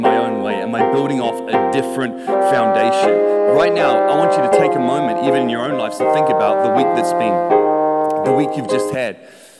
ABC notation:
X:1
M:4/4
L:1/8
Q:"Swing" 1/4=80
K:Fm
V:1 name="Ukulele"
[CFGB] [CFB] [CFGB] [CFB] [CFGB]2 [CFGB]2 | [EFAc] [EFc] [EFc] [EFc] [EFAc]2 [EFAc] [EFc] | [K:Ab] [EGc]2 [EGAc]2 [EGAc]2 [EGAc] [EAc] |]
V:2 name="Bassoon" clef=bass
z6 G,2 | A,2 G,2 F,3 z | [K:Ab] E, G, F,2 E,3 z |]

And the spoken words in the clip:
my own way? Am I building off a different foundation? Right now, I want you to take a moment, even in your own lives, to think about the week that's been, the week you've just had,